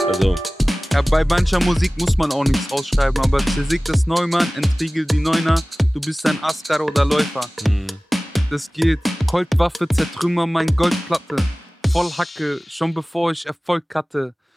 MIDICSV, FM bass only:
0, 0, Header, 1, 2, 480
1, 0, Start_track
1, 0, Tempo, 465116
1, 221, Time_signature, 4, 2, 24, 8
1, 13710, End_track
2, 0, Start_track
2, 0, Title_t, "FM bass"
2, 0, Program_c, 0, 39
2, 221, Note_on_c, 0, 27, 96
2, 345, Note_off_c, 0, 27, 0
2, 618, Note_on_c, 0, 27, 97
2, 683, Note_off_c, 0, 27, 0
2, 1099, Note_on_c, 0, 27, 89
2, 1393, Note_off_c, 0, 27, 0
2, 1421, Note_on_c, 0, 27, 94
2, 2113, Note_off_c, 0, 27, 0
2, 2141, Note_on_c, 0, 27, 98
2, 2265, Note_off_c, 0, 27, 0
2, 2539, Note_on_c, 0, 27, 95
2, 2603, Note_off_c, 0, 27, 0
2, 3019, Note_on_c, 0, 27, 87
2, 3313, Note_off_c, 0, 27, 0
2, 3341, Note_on_c, 0, 27, 91
2, 4033, Note_off_c, 0, 27, 0
2, 13710, End_track
0, 0, End_of_file